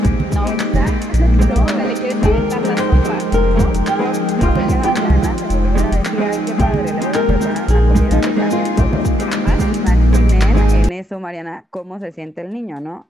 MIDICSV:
0, 0, Header, 1, 6, 480
1, 0, Start_track
1, 0, Tempo, 545455
1, 40, Time_signature, 4, 2, 24, 8
1, 9581, End_track
2, 0, Start_track
2, 0, Title_t, "Nylon-string guitar"
2, 0, Program_c, 0, 24
2, 1984, Note_on_c, 0, 70, 98
2, 2419, Note_off_c, 0, 70, 0
2, 2458, Note_on_c, 0, 72, 92
2, 2937, Note_off_c, 0, 72, 0
2, 2940, Note_on_c, 0, 70, 96
2, 3412, Note_off_c, 0, 70, 0
2, 3415, Note_on_c, 0, 68, 91
2, 3893, Note_off_c, 0, 68, 0
2, 3896, Note_on_c, 0, 65, 91
2, 4234, Note_off_c, 0, 65, 0
2, 4268, Note_on_c, 0, 67, 80
2, 4312, Note_off_c, 0, 67, 0
2, 4379, Note_on_c, 0, 65, 70
2, 5294, Note_off_c, 0, 65, 0
2, 5809, Note_on_c, 0, 68, 102
2, 6290, Note_off_c, 0, 68, 0
2, 6293, Note_on_c, 0, 70, 100
2, 6775, Note_off_c, 0, 70, 0
2, 6779, Note_on_c, 0, 68, 93
2, 7146, Note_on_c, 0, 63, 89
2, 7151, Note_off_c, 0, 68, 0
2, 7498, Note_off_c, 0, 63, 0
2, 7501, Note_on_c, 0, 65, 87
2, 9135, Note_off_c, 0, 65, 0
2, 9581, End_track
3, 0, Start_track
3, 0, Title_t, "Hollow-body jazz guitar"
3, 0, Program_c, 1, 26
3, 21, Note_on_c, 1, 56, 85
3, 29, Note_on_c, 1, 60, 75
3, 40, Note_on_c, 1, 63, 77
3, 51, Note_on_c, 1, 67, 93
3, 370, Note_off_c, 1, 56, 0
3, 374, Note_off_c, 1, 60, 0
3, 379, Note_off_c, 1, 63, 0
3, 385, Note_off_c, 1, 67, 0
3, 390, Note_on_c, 1, 56, 86
3, 397, Note_on_c, 1, 60, 89
3, 408, Note_on_c, 1, 63, 77
3, 419, Note_on_c, 1, 67, 101
3, 724, Note_off_c, 1, 56, 0
3, 727, Note_off_c, 1, 60, 0
3, 732, Note_off_c, 1, 63, 0
3, 738, Note_off_c, 1, 67, 0
3, 746, Note_on_c, 1, 56, 79
3, 756, Note_on_c, 1, 60, 76
3, 766, Note_on_c, 1, 63, 73
3, 775, Note_on_c, 1, 67, 93
3, 839, Note_off_c, 1, 56, 0
3, 844, Note_off_c, 1, 60, 0
3, 849, Note_off_c, 1, 63, 0
3, 853, Note_off_c, 1, 67, 0
3, 1223, Note_on_c, 1, 56, 73
3, 1231, Note_on_c, 1, 60, 72
3, 1245, Note_on_c, 1, 63, 73
3, 1251, Note_on_c, 1, 67, 83
3, 1571, Note_off_c, 1, 56, 0
3, 1575, Note_off_c, 1, 60, 0
3, 1582, Note_off_c, 1, 63, 0
3, 1585, Note_off_c, 1, 67, 0
3, 1595, Note_on_c, 1, 56, 70
3, 1606, Note_on_c, 1, 60, 69
3, 1614, Note_on_c, 1, 63, 67
3, 1624, Note_on_c, 1, 67, 84
3, 1926, Note_off_c, 1, 56, 0
3, 1931, Note_off_c, 1, 60, 0
3, 1935, Note_off_c, 1, 63, 0
3, 1940, Note_off_c, 1, 67, 0
3, 1943, Note_on_c, 1, 56, 86
3, 1953, Note_on_c, 1, 60, 80
3, 1961, Note_on_c, 1, 63, 79
3, 1971, Note_on_c, 1, 67, 96
3, 2291, Note_off_c, 1, 56, 0
3, 2296, Note_off_c, 1, 60, 0
3, 2300, Note_off_c, 1, 63, 0
3, 2305, Note_off_c, 1, 67, 0
3, 2313, Note_on_c, 1, 56, 94
3, 2320, Note_on_c, 1, 60, 83
3, 2331, Note_on_c, 1, 63, 86
3, 2342, Note_on_c, 1, 67, 95
3, 2645, Note_off_c, 1, 56, 0
3, 2648, Note_off_c, 1, 60, 0
3, 2654, Note_off_c, 1, 63, 0
3, 2659, Note_off_c, 1, 67, 0
3, 2662, Note_on_c, 1, 56, 81
3, 2671, Note_on_c, 1, 60, 76
3, 2681, Note_on_c, 1, 63, 75
3, 2690, Note_on_c, 1, 67, 95
3, 2757, Note_off_c, 1, 56, 0
3, 2761, Note_off_c, 1, 60, 0
3, 2766, Note_off_c, 1, 63, 0
3, 2771, Note_off_c, 1, 67, 0
3, 3144, Note_on_c, 1, 56, 86
3, 3153, Note_on_c, 1, 60, 74
3, 3159, Note_on_c, 1, 63, 73
3, 3169, Note_on_c, 1, 67, 92
3, 3288, Note_off_c, 1, 56, 0
3, 3293, Note_off_c, 1, 60, 0
3, 3296, Note_off_c, 1, 63, 0
3, 3301, Note_off_c, 1, 67, 0
3, 3512, Note_on_c, 1, 56, 89
3, 3522, Note_on_c, 1, 60, 83
3, 3529, Note_on_c, 1, 63, 81
3, 3539, Note_on_c, 1, 68, 96
3, 3844, Note_off_c, 1, 56, 0
3, 3849, Note_off_c, 1, 60, 0
3, 3853, Note_off_c, 1, 63, 0
3, 3858, Note_off_c, 1, 68, 0
3, 3861, Note_on_c, 1, 56, 89
3, 3873, Note_on_c, 1, 60, 79
3, 3883, Note_on_c, 1, 63, 80
3, 3891, Note_on_c, 1, 67, 94
3, 4210, Note_off_c, 1, 56, 0
3, 4216, Note_off_c, 1, 60, 0
3, 4221, Note_off_c, 1, 63, 0
3, 4225, Note_off_c, 1, 67, 0
3, 4237, Note_on_c, 1, 56, 94
3, 4247, Note_on_c, 1, 60, 85
3, 4256, Note_on_c, 1, 63, 83
3, 4264, Note_on_c, 1, 67, 96
3, 4567, Note_off_c, 1, 56, 0
3, 4572, Note_off_c, 1, 60, 0
3, 4576, Note_off_c, 1, 63, 0
3, 4580, Note_off_c, 1, 67, 0
3, 4591, Note_on_c, 1, 56, 84
3, 4597, Note_on_c, 1, 60, 79
3, 4607, Note_on_c, 1, 63, 74
3, 4619, Note_on_c, 1, 67, 89
3, 4681, Note_off_c, 1, 56, 0
3, 4684, Note_off_c, 1, 60, 0
3, 4689, Note_off_c, 1, 63, 0
3, 4695, Note_off_c, 1, 67, 0
3, 5063, Note_on_c, 1, 56, 86
3, 5075, Note_on_c, 1, 60, 74
3, 5083, Note_on_c, 1, 63, 73
3, 5089, Note_on_c, 1, 67, 92
3, 5208, Note_off_c, 1, 56, 0
3, 5214, Note_off_c, 1, 60, 0
3, 5218, Note_off_c, 1, 63, 0
3, 5221, Note_off_c, 1, 67, 0
3, 5438, Note_on_c, 1, 56, 87
3, 5448, Note_on_c, 1, 60, 83
3, 5455, Note_on_c, 1, 63, 81
3, 5465, Note_on_c, 1, 68, 96
3, 5768, Note_off_c, 1, 56, 0
3, 5772, Note_off_c, 1, 60, 0
3, 5776, Note_off_c, 1, 63, 0
3, 5781, Note_off_c, 1, 68, 0
3, 5785, Note_on_c, 1, 56, 88
3, 5795, Note_on_c, 1, 60, 81
3, 5807, Note_on_c, 1, 63, 81
3, 5814, Note_on_c, 1, 79, 96
3, 6132, Note_off_c, 1, 56, 0
3, 6137, Note_off_c, 1, 60, 0
3, 6143, Note_off_c, 1, 63, 0
3, 6146, Note_off_c, 1, 79, 0
3, 6165, Note_on_c, 1, 56, 96
3, 6174, Note_on_c, 1, 60, 80
3, 6181, Note_on_c, 1, 63, 82
3, 6191, Note_on_c, 1, 67, 98
3, 6491, Note_off_c, 1, 56, 0
3, 6495, Note_off_c, 1, 60, 0
3, 6499, Note_off_c, 1, 63, 0
3, 6504, Note_off_c, 1, 67, 0
3, 6509, Note_on_c, 1, 56, 82
3, 6516, Note_on_c, 1, 60, 74
3, 6527, Note_on_c, 1, 63, 75
3, 6538, Note_on_c, 1, 67, 91
3, 6600, Note_off_c, 1, 56, 0
3, 6604, Note_off_c, 1, 60, 0
3, 6609, Note_off_c, 1, 63, 0
3, 6615, Note_off_c, 1, 67, 0
3, 6993, Note_on_c, 1, 56, 85
3, 7003, Note_on_c, 1, 60, 80
3, 7011, Note_on_c, 1, 63, 82
3, 7018, Note_on_c, 1, 67, 95
3, 7133, Note_off_c, 1, 56, 0
3, 7138, Note_off_c, 1, 60, 0
3, 7142, Note_off_c, 1, 63, 0
3, 7145, Note_off_c, 1, 67, 0
3, 7362, Note_on_c, 1, 56, 92
3, 7370, Note_on_c, 1, 60, 83
3, 7378, Note_on_c, 1, 63, 85
3, 7388, Note_on_c, 1, 68, 98
3, 7689, Note_off_c, 1, 56, 0
3, 7693, Note_off_c, 1, 60, 0
3, 7698, Note_off_c, 1, 63, 0
3, 7702, Note_off_c, 1, 68, 0
3, 7709, Note_on_c, 1, 56, 88
3, 7722, Note_on_c, 1, 60, 81
3, 7729, Note_on_c, 1, 63, 81
3, 7741, Note_on_c, 1, 67, 91
3, 8054, Note_off_c, 1, 56, 0
3, 8060, Note_off_c, 1, 60, 0
3, 8064, Note_off_c, 1, 63, 0
3, 8070, Note_off_c, 1, 67, 0
3, 8086, Note_on_c, 1, 56, 93
3, 8094, Note_on_c, 1, 60, 84
3, 8104, Note_on_c, 1, 63, 83
3, 8115, Note_on_c, 1, 67, 100
3, 8411, Note_off_c, 1, 56, 0
3, 8415, Note_off_c, 1, 60, 0
3, 8420, Note_off_c, 1, 63, 0
3, 8426, Note_off_c, 1, 67, 0
3, 8433, Note_on_c, 1, 56, 81
3, 8443, Note_on_c, 1, 60, 75
3, 8453, Note_on_c, 1, 63, 77
3, 8459, Note_on_c, 1, 67, 93
3, 8522, Note_off_c, 1, 56, 0
3, 8527, Note_off_c, 1, 60, 0
3, 8532, Note_off_c, 1, 63, 0
3, 8535, Note_off_c, 1, 67, 0
3, 8914, Note_on_c, 1, 56, 86
3, 8923, Note_on_c, 1, 60, 74
3, 8929, Note_on_c, 1, 63, 73
3, 8940, Note_on_c, 1, 67, 85
3, 9053, Note_off_c, 1, 56, 0
3, 9058, Note_off_c, 1, 60, 0
3, 9061, Note_off_c, 1, 63, 0
3, 9066, Note_off_c, 1, 67, 0
3, 9279, Note_on_c, 1, 56, 91
3, 9285, Note_on_c, 1, 60, 82
3, 9298, Note_on_c, 1, 63, 82
3, 9307, Note_on_c, 1, 68, 104
3, 9581, Note_off_c, 1, 56, 0
3, 9581, Note_off_c, 1, 60, 0
3, 9581, Note_off_c, 1, 63, 0
3, 9581, Note_off_c, 1, 68, 0
3, 9581, End_track
4, 0, Start_track
4, 0, Title_t, "Analog synth pad"
4, 0, Program_c, 2, 89
4, 0, Note_on_c, 2, 56, 74
4, 0, Note_on_c, 2, 58, 69
4, 0, Note_on_c, 2, 63, 81
4, 1921, Note_off_c, 2, 56, 0
4, 1922, Note_off_c, 2, 58, 0
4, 1928, Note_off_c, 2, 63, 0
4, 1953, Note_on_c, 2, 56, 80
4, 1954, Note_on_c, 2, 79, 73
4, 1956, Note_on_c, 2, 53, 73
4, 1957, Note_on_c, 2, 63, 66
4, 5761, Note_off_c, 2, 56, 0
4, 5762, Note_off_c, 2, 79, 0
4, 5763, Note_off_c, 2, 53, 0
4, 5805, Note_on_c, 2, 58, 67
4, 5807, Note_on_c, 2, 56, 79
4, 9581, Note_off_c, 2, 56, 0
4, 9581, Note_off_c, 2, 58, 0
4, 9581, Note_off_c, 2, 63, 0
4, 9581, End_track
5, 0, Start_track
5, 0, Title_t, "Sub bass"
5, 0, Program_c, 3, 38
5, 42, Note_on_c, 3, 34, 83
5, 131, Note_off_c, 3, 34, 0
5, 647, Note_on_c, 3, 29, 95
5, 724, Note_off_c, 3, 29, 0
5, 996, Note_on_c, 3, 34, 74
5, 1303, Note_off_c, 3, 34, 0
5, 1371, Note_on_c, 3, 34, 84
5, 1445, Note_off_c, 3, 34, 0
5, 1961, Note_on_c, 3, 29, 91
5, 2050, Note_off_c, 3, 29, 0
5, 2571, Note_on_c, 3, 36, 99
5, 2646, Note_off_c, 3, 36, 0
5, 2923, Note_on_c, 3, 29, 77
5, 3226, Note_off_c, 3, 29, 0
5, 3291, Note_on_c, 3, 29, 86
5, 3366, Note_off_c, 3, 29, 0
5, 3882, Note_on_c, 3, 29, 89
5, 3971, Note_off_c, 3, 29, 0
5, 4486, Note_on_c, 3, 36, 100
5, 4563, Note_off_c, 3, 36, 0
5, 4838, Note_on_c, 3, 29, 72
5, 5144, Note_off_c, 3, 29, 0
5, 5207, Note_on_c, 3, 29, 86
5, 5284, Note_off_c, 3, 29, 0
5, 5803, Note_on_c, 3, 34, 87
5, 5891, Note_off_c, 3, 34, 0
5, 6410, Note_on_c, 3, 29, 101
5, 6485, Note_off_c, 3, 29, 0
5, 6759, Note_on_c, 3, 34, 77
5, 7064, Note_off_c, 3, 34, 0
5, 7135, Note_on_c, 3, 34, 83
5, 7208, Note_off_c, 3, 34, 0
5, 7726, Note_on_c, 3, 34, 88
5, 7813, Note_off_c, 3, 34, 0
5, 8333, Note_on_c, 3, 29, 104
5, 8407, Note_off_c, 3, 29, 0
5, 8687, Note_on_c, 3, 34, 78
5, 9055, Note_on_c, 3, 32, 113
5, 9068, Note_off_c, 3, 34, 0
5, 9537, Note_on_c, 3, 29, 92
5, 9550, Note_off_c, 3, 32, 0
5, 9581, Note_off_c, 3, 29, 0
5, 9581, End_track
6, 0, Start_track
6, 0, Title_t, "Drums"
6, 41, Note_on_c, 9, 42, 41
6, 42, Note_on_c, 9, 36, 116
6, 45, Note_on_c, 9, 69, 42
6, 129, Note_off_c, 9, 42, 0
6, 130, Note_off_c, 9, 36, 0
6, 133, Note_off_c, 9, 69, 0
6, 174, Note_on_c, 9, 64, 72
6, 262, Note_off_c, 9, 64, 0
6, 282, Note_on_c, 9, 36, 100
6, 284, Note_on_c, 9, 69, 78
6, 370, Note_off_c, 9, 36, 0
6, 372, Note_off_c, 9, 69, 0
6, 414, Note_on_c, 9, 42, 51
6, 418, Note_on_c, 9, 69, 33
6, 502, Note_off_c, 9, 42, 0
6, 506, Note_off_c, 9, 69, 0
6, 524, Note_on_c, 9, 39, 93
6, 524, Note_on_c, 9, 42, 38
6, 529, Note_on_c, 9, 69, 44
6, 612, Note_off_c, 9, 39, 0
6, 612, Note_off_c, 9, 42, 0
6, 617, Note_off_c, 9, 69, 0
6, 648, Note_on_c, 9, 64, 67
6, 659, Note_on_c, 9, 69, 30
6, 736, Note_off_c, 9, 64, 0
6, 747, Note_off_c, 9, 69, 0
6, 762, Note_on_c, 9, 36, 60
6, 766, Note_on_c, 9, 69, 77
6, 850, Note_off_c, 9, 36, 0
6, 854, Note_off_c, 9, 69, 0
6, 895, Note_on_c, 9, 42, 52
6, 899, Note_on_c, 9, 69, 34
6, 983, Note_off_c, 9, 42, 0
6, 987, Note_off_c, 9, 69, 0
6, 1004, Note_on_c, 9, 42, 41
6, 1008, Note_on_c, 9, 69, 44
6, 1092, Note_off_c, 9, 42, 0
6, 1096, Note_off_c, 9, 69, 0
6, 1241, Note_on_c, 9, 63, 57
6, 1247, Note_on_c, 9, 69, 82
6, 1329, Note_off_c, 9, 63, 0
6, 1335, Note_off_c, 9, 69, 0
6, 1372, Note_on_c, 9, 42, 49
6, 1376, Note_on_c, 9, 69, 32
6, 1460, Note_off_c, 9, 42, 0
6, 1464, Note_off_c, 9, 69, 0
6, 1483, Note_on_c, 9, 39, 96
6, 1483, Note_on_c, 9, 42, 40
6, 1488, Note_on_c, 9, 69, 42
6, 1571, Note_off_c, 9, 39, 0
6, 1571, Note_off_c, 9, 42, 0
6, 1576, Note_off_c, 9, 69, 0
6, 1723, Note_on_c, 9, 69, 76
6, 1811, Note_off_c, 9, 69, 0
6, 1851, Note_on_c, 9, 42, 51
6, 1856, Note_on_c, 9, 69, 31
6, 1939, Note_off_c, 9, 42, 0
6, 1944, Note_off_c, 9, 69, 0
6, 1962, Note_on_c, 9, 36, 113
6, 1962, Note_on_c, 9, 42, 41
6, 1966, Note_on_c, 9, 69, 45
6, 2050, Note_off_c, 9, 36, 0
6, 2050, Note_off_c, 9, 42, 0
6, 2054, Note_off_c, 9, 69, 0
6, 2092, Note_on_c, 9, 64, 65
6, 2180, Note_off_c, 9, 64, 0
6, 2204, Note_on_c, 9, 69, 78
6, 2292, Note_off_c, 9, 69, 0
6, 2332, Note_on_c, 9, 42, 50
6, 2336, Note_on_c, 9, 69, 33
6, 2420, Note_off_c, 9, 42, 0
6, 2424, Note_off_c, 9, 69, 0
6, 2442, Note_on_c, 9, 39, 88
6, 2442, Note_on_c, 9, 42, 42
6, 2447, Note_on_c, 9, 69, 46
6, 2530, Note_off_c, 9, 39, 0
6, 2530, Note_off_c, 9, 42, 0
6, 2535, Note_off_c, 9, 69, 0
6, 2573, Note_on_c, 9, 64, 66
6, 2661, Note_off_c, 9, 64, 0
6, 2684, Note_on_c, 9, 69, 77
6, 2772, Note_off_c, 9, 69, 0
6, 2816, Note_on_c, 9, 42, 52
6, 2820, Note_on_c, 9, 69, 32
6, 2904, Note_off_c, 9, 42, 0
6, 2908, Note_off_c, 9, 69, 0
6, 2925, Note_on_c, 9, 42, 44
6, 2929, Note_on_c, 9, 69, 45
6, 3013, Note_off_c, 9, 42, 0
6, 3017, Note_off_c, 9, 69, 0
6, 3161, Note_on_c, 9, 63, 70
6, 3163, Note_on_c, 9, 36, 101
6, 3166, Note_on_c, 9, 69, 73
6, 3249, Note_off_c, 9, 63, 0
6, 3251, Note_off_c, 9, 36, 0
6, 3254, Note_off_c, 9, 69, 0
6, 3296, Note_on_c, 9, 42, 50
6, 3300, Note_on_c, 9, 69, 32
6, 3384, Note_off_c, 9, 42, 0
6, 3388, Note_off_c, 9, 69, 0
6, 3404, Note_on_c, 9, 39, 91
6, 3404, Note_on_c, 9, 42, 38
6, 3408, Note_on_c, 9, 69, 40
6, 3492, Note_off_c, 9, 39, 0
6, 3492, Note_off_c, 9, 42, 0
6, 3496, Note_off_c, 9, 69, 0
6, 3646, Note_on_c, 9, 69, 76
6, 3734, Note_off_c, 9, 69, 0
6, 3772, Note_on_c, 9, 42, 49
6, 3777, Note_on_c, 9, 69, 30
6, 3860, Note_off_c, 9, 42, 0
6, 3865, Note_off_c, 9, 69, 0
6, 3882, Note_on_c, 9, 36, 108
6, 3883, Note_on_c, 9, 42, 43
6, 3887, Note_on_c, 9, 69, 42
6, 3970, Note_off_c, 9, 36, 0
6, 3971, Note_off_c, 9, 42, 0
6, 3975, Note_off_c, 9, 69, 0
6, 4008, Note_on_c, 9, 64, 75
6, 4096, Note_off_c, 9, 64, 0
6, 4122, Note_on_c, 9, 36, 92
6, 4129, Note_on_c, 9, 69, 68
6, 4210, Note_off_c, 9, 36, 0
6, 4217, Note_off_c, 9, 69, 0
6, 4255, Note_on_c, 9, 42, 53
6, 4259, Note_on_c, 9, 69, 30
6, 4343, Note_off_c, 9, 42, 0
6, 4347, Note_off_c, 9, 69, 0
6, 4366, Note_on_c, 9, 39, 93
6, 4366, Note_on_c, 9, 42, 43
6, 4371, Note_on_c, 9, 69, 41
6, 4454, Note_off_c, 9, 39, 0
6, 4454, Note_off_c, 9, 42, 0
6, 4459, Note_off_c, 9, 69, 0
6, 4489, Note_on_c, 9, 64, 71
6, 4577, Note_off_c, 9, 64, 0
6, 4602, Note_on_c, 9, 36, 56
6, 4607, Note_on_c, 9, 69, 78
6, 4690, Note_off_c, 9, 36, 0
6, 4695, Note_off_c, 9, 69, 0
6, 4734, Note_on_c, 9, 42, 54
6, 4738, Note_on_c, 9, 69, 30
6, 4822, Note_off_c, 9, 42, 0
6, 4826, Note_off_c, 9, 69, 0
6, 4843, Note_on_c, 9, 42, 44
6, 4847, Note_on_c, 9, 69, 41
6, 4931, Note_off_c, 9, 42, 0
6, 4935, Note_off_c, 9, 69, 0
6, 5080, Note_on_c, 9, 63, 65
6, 5086, Note_on_c, 9, 69, 71
6, 5168, Note_off_c, 9, 63, 0
6, 5174, Note_off_c, 9, 69, 0
6, 5214, Note_on_c, 9, 42, 53
6, 5218, Note_on_c, 9, 69, 31
6, 5302, Note_off_c, 9, 42, 0
6, 5306, Note_off_c, 9, 69, 0
6, 5326, Note_on_c, 9, 39, 86
6, 5326, Note_on_c, 9, 42, 40
6, 5330, Note_on_c, 9, 69, 41
6, 5414, Note_off_c, 9, 39, 0
6, 5414, Note_off_c, 9, 42, 0
6, 5418, Note_off_c, 9, 69, 0
6, 5567, Note_on_c, 9, 69, 70
6, 5655, Note_off_c, 9, 69, 0
6, 5695, Note_on_c, 9, 42, 50
6, 5699, Note_on_c, 9, 69, 31
6, 5783, Note_off_c, 9, 42, 0
6, 5787, Note_off_c, 9, 69, 0
6, 5804, Note_on_c, 9, 36, 104
6, 5805, Note_on_c, 9, 42, 45
6, 5809, Note_on_c, 9, 69, 40
6, 5892, Note_off_c, 9, 36, 0
6, 5893, Note_off_c, 9, 42, 0
6, 5897, Note_off_c, 9, 69, 0
6, 5929, Note_on_c, 9, 64, 82
6, 6017, Note_off_c, 9, 64, 0
6, 6048, Note_on_c, 9, 69, 72
6, 6136, Note_off_c, 9, 69, 0
6, 6175, Note_on_c, 9, 42, 53
6, 6179, Note_on_c, 9, 69, 31
6, 6263, Note_off_c, 9, 42, 0
6, 6267, Note_off_c, 9, 69, 0
6, 6284, Note_on_c, 9, 39, 93
6, 6284, Note_on_c, 9, 42, 46
6, 6288, Note_on_c, 9, 69, 41
6, 6372, Note_off_c, 9, 39, 0
6, 6372, Note_off_c, 9, 42, 0
6, 6376, Note_off_c, 9, 69, 0
6, 6415, Note_on_c, 9, 64, 76
6, 6503, Note_off_c, 9, 64, 0
6, 6526, Note_on_c, 9, 69, 72
6, 6614, Note_off_c, 9, 69, 0
6, 6653, Note_on_c, 9, 42, 56
6, 6658, Note_on_c, 9, 69, 29
6, 6741, Note_off_c, 9, 42, 0
6, 6746, Note_off_c, 9, 69, 0
6, 6762, Note_on_c, 9, 42, 44
6, 6767, Note_on_c, 9, 69, 40
6, 6850, Note_off_c, 9, 42, 0
6, 6855, Note_off_c, 9, 69, 0
6, 6997, Note_on_c, 9, 63, 67
6, 7005, Note_on_c, 9, 36, 88
6, 7006, Note_on_c, 9, 69, 73
6, 7085, Note_off_c, 9, 63, 0
6, 7093, Note_off_c, 9, 36, 0
6, 7094, Note_off_c, 9, 69, 0
6, 7137, Note_on_c, 9, 42, 55
6, 7141, Note_on_c, 9, 69, 30
6, 7225, Note_off_c, 9, 42, 0
6, 7229, Note_off_c, 9, 69, 0
6, 7244, Note_on_c, 9, 39, 96
6, 7244, Note_on_c, 9, 42, 42
6, 7248, Note_on_c, 9, 69, 40
6, 7332, Note_off_c, 9, 39, 0
6, 7332, Note_off_c, 9, 42, 0
6, 7336, Note_off_c, 9, 69, 0
6, 7487, Note_on_c, 9, 69, 67
6, 7575, Note_off_c, 9, 69, 0
6, 7615, Note_on_c, 9, 42, 54
6, 7620, Note_on_c, 9, 69, 31
6, 7703, Note_off_c, 9, 42, 0
6, 7708, Note_off_c, 9, 69, 0
6, 7721, Note_on_c, 9, 42, 46
6, 7725, Note_on_c, 9, 36, 108
6, 7725, Note_on_c, 9, 69, 41
6, 7809, Note_off_c, 9, 42, 0
6, 7813, Note_off_c, 9, 36, 0
6, 7813, Note_off_c, 9, 69, 0
6, 7859, Note_on_c, 9, 64, 74
6, 7947, Note_off_c, 9, 64, 0
6, 7964, Note_on_c, 9, 36, 95
6, 7967, Note_on_c, 9, 69, 70
6, 8052, Note_off_c, 9, 36, 0
6, 8055, Note_off_c, 9, 69, 0
6, 8094, Note_on_c, 9, 42, 55
6, 8099, Note_on_c, 9, 69, 29
6, 8182, Note_off_c, 9, 42, 0
6, 8187, Note_off_c, 9, 69, 0
6, 8203, Note_on_c, 9, 39, 100
6, 8203, Note_on_c, 9, 42, 47
6, 8207, Note_on_c, 9, 69, 43
6, 8291, Note_off_c, 9, 39, 0
6, 8291, Note_off_c, 9, 42, 0
6, 8295, Note_off_c, 9, 69, 0
6, 8332, Note_on_c, 9, 64, 69
6, 8338, Note_on_c, 9, 69, 28
6, 8420, Note_off_c, 9, 64, 0
6, 8426, Note_off_c, 9, 69, 0
6, 8444, Note_on_c, 9, 36, 56
6, 8447, Note_on_c, 9, 69, 76
6, 8532, Note_off_c, 9, 36, 0
6, 8535, Note_off_c, 9, 69, 0
6, 8572, Note_on_c, 9, 42, 58
6, 8576, Note_on_c, 9, 69, 30
6, 8660, Note_off_c, 9, 42, 0
6, 8664, Note_off_c, 9, 69, 0
6, 8682, Note_on_c, 9, 42, 45
6, 8686, Note_on_c, 9, 69, 42
6, 8770, Note_off_c, 9, 42, 0
6, 8774, Note_off_c, 9, 69, 0
6, 8913, Note_on_c, 9, 63, 65
6, 8928, Note_on_c, 9, 69, 74
6, 9001, Note_off_c, 9, 63, 0
6, 9016, Note_off_c, 9, 69, 0
6, 9058, Note_on_c, 9, 42, 57
6, 9062, Note_on_c, 9, 69, 31
6, 9146, Note_off_c, 9, 42, 0
6, 9150, Note_off_c, 9, 69, 0
6, 9164, Note_on_c, 9, 39, 102
6, 9164, Note_on_c, 9, 42, 42
6, 9168, Note_on_c, 9, 69, 43
6, 9252, Note_off_c, 9, 39, 0
6, 9252, Note_off_c, 9, 42, 0
6, 9256, Note_off_c, 9, 69, 0
6, 9297, Note_on_c, 9, 63, 63
6, 9301, Note_on_c, 9, 69, 27
6, 9385, Note_off_c, 9, 63, 0
6, 9389, Note_off_c, 9, 69, 0
6, 9411, Note_on_c, 9, 69, 69
6, 9499, Note_off_c, 9, 69, 0
6, 9539, Note_on_c, 9, 42, 54
6, 9543, Note_on_c, 9, 69, 31
6, 9581, Note_off_c, 9, 42, 0
6, 9581, Note_off_c, 9, 69, 0
6, 9581, End_track
0, 0, End_of_file